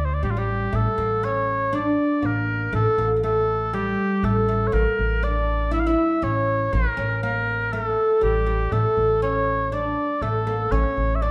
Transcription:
0.00 0.19 D2 medium
0.05 0.15 C5 medium
0.14 0.23 D5 medium
0.23 0.69 A1 medium
0.23 0.35 G3 medium
0.23 0.32 G4 medium
0.31 0.40 F4 medium
0.37 0.72 G3 medium
0.37 0.77 G4 medium
0.72 0.85 A1 medium
0.72 0.96 A3 medium
0.72 1.26 A4 medium
0.98 1.94 A1 medium
0.98 1.24 A#3 medium
1.23 1.70 C#4 medium
1.23 1.76 C#5 medium
1.73 2.24 D4 medium
1.73 2.27 D5 loud
2.22 2.69 A1 medium
2.22 2.69 A#3 medium
2.22 2.74 A#4 medium
2.73 2.84 A1 medium
2.73 2.98 A3 medium
2.73 3.10 A4 loud
2.98 3.94 A1 medium
2.98 3.15 A#3 medium
3.16 3.23 A#3 medium
3.23 3.73 A3 medium
3.23 3.75 A4 medium
3.73 4.24 G3 medium
3.73 4.26 G4 medium
4.23 4.69 A1 medium
4.23 4.47 A3 medium
4.23 4.69 A4 medium
4.48 4.71 A3 medium
4.67 4.75 C#5 medium
4.72 4.84 A1 medium
4.72 5.24 A#3 medium
4.72 5.25 A#4 loud
4.99 5.94 A1 medium
5.23 5.69 D4 medium
5.23 5.72 D5 loud
5.71 5.85 E4 medium
5.71 5.81 E5 loud
5.80 5.89 F5 medium
5.87 6.22 E4 medium
5.87 6.25 E5 loud
6.22 6.68 A1 medium
6.22 6.74 C#4 medium
6.22 6.74 C#5 medium
6.73 6.84 A1 medium
6.73 6.98 A#3 medium
6.73 7.22 A#4 loud
6.97 7.93 A1 medium
6.97 7.23 C#4 medium
7.23 7.72 A#3 medium
7.23 7.73 A#4 medium
7.73 8.21 A3 medium
7.73 7.85 A#4 medium
7.85 8.23 A4 medium
8.21 8.68 A1 medium
8.21 8.45 G3 medium
8.21 8.74 G4 medium
8.46 8.72 G3 medium
8.72 8.83 A1 medium
8.72 9.24 A3 medium
8.72 9.22 A4 medium
8.97 9.93 A1 medium
9.22 9.72 C#4 medium
9.22 9.74 C#5 medium
9.72 10.24 D4 medium
9.72 10.23 D5 medium
10.22 10.68 A1 medium
10.22 10.46 A3 medium
10.22 10.73 A4 medium
10.47 10.73 A#3 medium
10.72 10.83 A1 medium
10.72 11.22 C#4 medium
10.72 11.16 C#5 medium
10.97 11.31 A1 medium
11.15 11.23 E5 medium
11.22 11.31 D4 medium
11.22 11.31 D5 medium

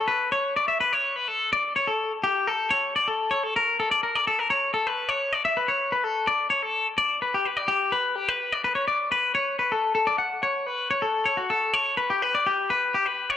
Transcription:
0.08 0.32 B4 medium
0.32 0.56 C#5 medium
0.56 0.68 D5 medium
0.68 0.80 E5 medium
0.81 0.93 B4 medium
0.93 1.16 C#5 medium
1.16 1.28 B4 medium
1.28 1.52 A4 medium
1.53 1.76 D5 medium
1.76 1.88 C#5 medium
1.87 2.12 A4 medium
2.24 2.47 G4 medium
2.47 2.71 A4 medium
2.71 2.95 C#5 medium
2.96 3.08 D5 medium
3.08 3.31 A4 medium
3.31 3.43 C#5 medium
3.43 3.55 A4 medium
3.56 3.79 A#4 medium
3.80 3.91 A4 medium
3.91 4.03 D5 medium
4.03 4.15 A#4 medium
4.15 4.27 D5 medium
4.27 4.39 A4 medium
4.39 4.50 A#4 medium
4.50 4.73 C#5 medium
4.74 4.87 A4 medium
4.87 5.09 B4 medium
5.09 5.33 C#5 medium
5.33 5.45 D5 medium
5.45 5.57 E5 medium
5.57 5.69 B4 medium
5.68 5.92 C#5 medium
5.92 6.04 B4 medium
6.04 6.28 A4 medium
6.27 6.50 D5 medium
6.50 6.63 C#5 medium
6.63 6.87 A4 medium
6.98 7.22 D5 medium
7.22 7.34 B4 medium
7.34 7.46 G4 medium
7.45 7.57 B4 medium
7.57 7.69 D5 medium
7.68 7.93 G4 medium
7.92 8.16 B4 medium
8.16 8.29 G4 medium
8.29 8.52 B4 medium
8.52 8.64 D5 medium
8.64 8.75 B4 medium
8.75 8.87 C#5 medium
8.88 9.11 D5 medium
9.12 9.34 B4 medium
9.35 9.59 C#5 medium
9.59 9.71 B4 medium
9.72 9.94 A4 medium
9.95 10.07 A4 medium
10.07 10.18 D5 medium
10.18 10.42 F#5 medium
10.43 10.66 C#5 medium
10.66 10.90 B4 medium
10.91 11.03 C#5 medium
11.02 11.26 A4 medium
11.25 11.38 C#5 medium
11.37 11.50 F#4 medium
11.50 11.73 A4 medium
11.73 11.97 C#5 medium
11.97 12.10 B4 medium
12.10 12.22 G4 medium
12.22 12.34 B4 medium
12.35 12.46 D5 medium
12.46 12.70 G4 medium
12.70 12.94 B4 medium
12.94 13.06 G4 medium
13.06 13.30 B4 medium
13.30 13.37 C#5 medium

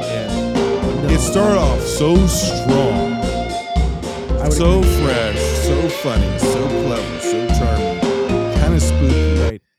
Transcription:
0.00 0.18 A#1 medium
0.00 0.19 D#5 medium
0.00 closed hi-hat medium
0.19 0.36 D5 medium
0.28 0.75 A#1 medium
0.28 0.45 A#3 medium
0.28 closed hi-hat medium
0.37 0.54 C5 medium
0.55 0.72 D4 medium
0.55 0.73 A#4 medium
0.55 snare loud
0.55 closed hi-hat medium
0.73 0.90 D5 loud
0.82 1.05 A#1 loud
0.82 1.16 C4 medium
0.82 closed hi-hat medium
0.91 1.09 C5 medium
1.09 2.02 A#1 loud
1.09 1.27 D5 loud
1.09 kick loud
1.09 closed hi-hat medium
1.27 1.44 D#5 medium
1.35 1.52 A#3 medium
1.35 closed hi-hat medium
1.44 1.62 D5 medium
1.62 1.96 D4 medium
1.62 1.79 C5 medium
1.62 kick medium
1.62 snare soft
1.62 closed hi-hat medium
1.79 1.97 A#4 medium
1.89 closed hi-hat medium
1.97 2.15 C5 medium
2.15 2.39 A#1 medium
2.15 2.32 D4 medium
2.15 2.34 D5 medium
2.15 kick loud
2.15 closed hi-hat medium
2.33 2.50 D#5 medium
2.42 2.88 A#1 medium
2.42 2.59 C4 medium
2.42 closed hi-hat medium
2.51 3.80 F5 medium
2.69 3.03 A#3 medium
2.69 snare loud
2.69 closed hi-hat medium
2.95 3.19 A#2 medium
2.95 closed hi-hat medium
3.22 3.45 A#1 medium
3.22 3.39 C4 medium
3.22 closed hi-hat medium
3.49 3.83 D4 medium
3.49 closed hi-hat medium
3.76 kick loud
3.76 closed hi-hat medium
4.02 4.19 D4 medium
4.02 snare soft
4.02 closed hi-hat medium
4.29 4.46 C4 medium
4.29 kick medium
4.47 kick medium
4.56 4.73 D4 medium
4.65 kick loud
4.82 5.75 D2 loud
4.82 4.99 F4 medium
4.82 5.07 A4 medium
4.82 kick loud
4.82 crash medium
5.09 5.26 D4 medium
5.09 5.16 A#4 medium
5.09 ride medium
5.35 5.52 A4 medium
5.35 5.89 C5 medium
5.35 snare soft
5.35 ride medium
5.62 5.79 F4 medium
5.62 ride medium
5.89 6.06 D4 medium
5.89 6.41 D5 medium
5.89 ride medium
6.16 7.09 A1 medium
6.16 6.33 D4 medium
6.16 kick medium
6.16 ride medium
6.42 6.59 G4 medium
6.42 6.92 C5 medium
6.42 snare loud
6.42 ride medium
6.70 7.03 F4 medium
6.70 ride medium
6.95 7.50 D5 medium
6.95 ride medium
7.23 7.56 F4 medium
7.23 ride medium
7.49 7.72 D2 medium
7.49 8.04 F5 loud
7.49 kick loud
7.49 ride medium
7.76 8.10 A4 medium
7.76 ride medium
8.02 8.27 C5 medium
8.02 snare loud
8.02 ride medium
8.29 8.52 A1 loud
8.29 8.63 F4 medium
8.29 8.54 D#5 medium
8.29 ride medium
8.56 9.48 D#2 loud
8.56 8.63 D5 medium
8.56 kick loud
8.56 ride medium
8.82 8.99 D4 medium
8.82 9.10 C5 medium
8.82 ride medium
9.09 9.43 D#4 medium
9.09 9.51 A#4 medium
9.09 ride medium
9.36 snare soft
9.36 ride medium

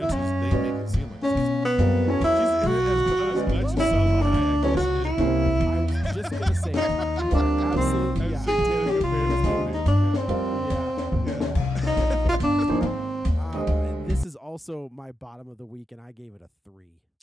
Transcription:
0.00 0.13 E4 medium
0.09 0.50 F#2 medium
0.09 0.81 C#4 medium
0.09 ride medium
0.51 0.93 G#2 medium
0.51 0.76 G#3 medium
0.51 0.77 C#4 medium
0.51 0.77 F#4 medium
0.51 0.77 B4 medium
0.51 0.77 D5 medium
0.51 hi-hat pedal medium
0.51 ride medium
0.94 1.34 A2 medium
0.94 ride medium
1.22 1.62 C#4 medium
1.22 snare soft
1.35 1.77 B2 medium
1.35 ride medium
1.65 2.11 B3 medium
1.78 2.20 F#2 medium
1.78 2.04 G3 medium
1.78 2.04 C4 medium
1.78 2.04 F4 medium
1.78 2.04 A#4 medium
1.78 2.04 D5 medium
1.78 hi-hat pedal medium
1.78 ride medium
2.06 2.43 F#3 medium
2.06 2.44 B3 medium
2.06 2.23 C#4 medium
2.06 2.44 E4 medium
2.06 2.44 A4 medium
2.06 2.45 C#5 medium
2.20 2.62 E2 medium
2.20 2.68 E4 loud
2.20 hi-hat pedal medium
2.20 ride medium
2.49 ride soft
2.63 3.05 B1 medium
2.63 3.50 F#4 loud
2.63 ride medium
3.06 3.46 A1 medium
3.06 hi-hat pedal medium
3.06 ride medium
3.35 3.48 G#3 medium
3.35 3.48 C#4 medium
3.35 3.48 F#4 medium
3.35 3.49 B4 medium
3.35 3.49 D5 medium
3.35 snare soft
3.47 3.89 G#1 medium
3.47 ride medium
3.77 4.23 E4 loud
3.77 snare medium
3.77 ride medium
3.91 4.32 F#1 medium
4.06 snare soft
4.21 4.65 D4 loud
4.21 snare soft
4.33 4.74 D2 loud
4.33 hi-hat pedal medium
4.33 ride medium
4.62 4.75 F#3 medium
4.62 4.75 B3 medium
4.62 4.76 C#4 medium
4.62 4.76 E4 medium
4.62 4.76 A4 medium
4.62 4.76 C#5 medium
4.62 snare soft
4.62 ride soft
4.75 5.17 C#2 medium
4.75 5.02 F#4 medium
4.75 hi-hat pedal medium
4.75 ride medium
5.04 6.00 E4 medium
5.04 ride soft
5.18 5.59 C2 medium
5.18 5.44 A#3 medium
5.18 5.44 C#4 medium
5.18 5.44 E4 medium
5.18 5.45 G4 medium
5.18 5.45 C5 medium
5.18 snare soft
5.18 ride medium
5.46 kick medium
5.60 6.02 E2 medium
5.60 ride medium
5.88 ride medium
6.03 6.45 G2 medium
6.03 hi-hat pedal medium
6.32 snare soft
6.46 6.87 F2 medium
6.46 ride medium
6.74 7.21 D#4 medium
6.74 snare medium
6.74 ride medium
6.89 7.30 D#2 medium
6.89 hi-hat pedal medium
7.16 7.32 F4 medium
7.16 ride soft
7.31 7.72 D2 medium
7.31 7.96 G3 medium
7.31 7.96 C4 medium
7.31 7.72 D4 medium
7.31 7.96 F4 medium
7.31 7.97 A#4 medium
7.31 7.97 D5 medium
7.31 hi-hat pedal medium
7.31 ride medium
7.58 ride soft
7.72 8.14 C2 medium
7.72 7.99 F3 medium
7.72 7.98 A#3 medium
7.72 7.99 D#4 medium
7.72 7.99 G#4 soft
7.72 7.99 C5 medium
7.72 ride medium
7.77 8.15 C4 medium
8.16 8.57 G#1 medium
8.16 hi-hat pedal medium
8.16 ride medium
8.44 8.92 G#4 loud
8.44 ride soft
8.59 9.00 A#1 medium
8.59 ride medium
8.86 snare medium
8.90 9.03 G4 medium
9.00 9.42 C2 medium
9.00 9.68 F4 medium
9.00 ride medium
9.29 snare soft
9.43 9.84 D#2 medium
9.43 9.68 G#3 medium
9.43 9.69 D4 medium
9.43 9.69 G4 medium
9.43 9.69 C5 medium
9.43 9.69 D#5 medium
9.43 hi-hat pedal medium
9.43 ride medium
9.74 9.86 D#4 medium
9.86 10.27 G2 medium
9.86 10.13 D4 medium
9.86 hi-hat pedal medium
9.86 ride medium
10.14 11.38 C4 medium
10.14 snare medium
10.28 10.69 F2 medium
10.28 10.53 G3 medium
10.28 10.53 C4 medium
10.28 10.54 F4 medium
10.28 10.54 A#4 medium
10.28 10.54 D5 medium
10.28 ride medium
10.70 11.11 E2 medium
10.70 hi-hat pedal medium
10.70 ride medium
10.97 snare soft
11.12 11.54 D#2 medium
11.12 floor tom soft
11.27 snare medium
11.40 snare medium
11.55 11.96 C2 medium
11.55 kick medium
11.55 crash medium
11.83 12.25 D#4 loud
11.83 snare soft
11.97 12.38 A#1 medium
11.97 snare soft
11.97 hi-hat pedal medium
11.97 ride medium
12.26 12.35 F4 loud
12.26 kick medium
12.40 12.66 G1 medium
12.40 12.77 D4 medium
12.40 hi-hat pedal medium
12.40 ride medium
12.68 12.82 F3 medium
12.68 12.82 A#3 medium
12.68 12.82 D#4 medium
12.68 12.82 G#4 medium
12.68 12.82 C5 medium
12.68 muted upright bass stroke soft
12.68 ride soft
12.81 13.23 G#1 medium
12.81 12.88 A#3 medium
12.81 ride medium
12.86 13.27 C4 medium
13.25 13.66 D#2 medium
13.25 hi-hat pedal medium
13.25 ride medium
13.52 14.08 D3 medium
13.52 14.07 G#3 medium
13.52 14.08 G4 medium
13.52 14.08 C5 medium
13.52 14.08 D#5 medium
13.52 ride soft
13.67 14.08 D2 medium
13.67 ride medium
14.09 14.23 C2 medium
14.09 ride medium

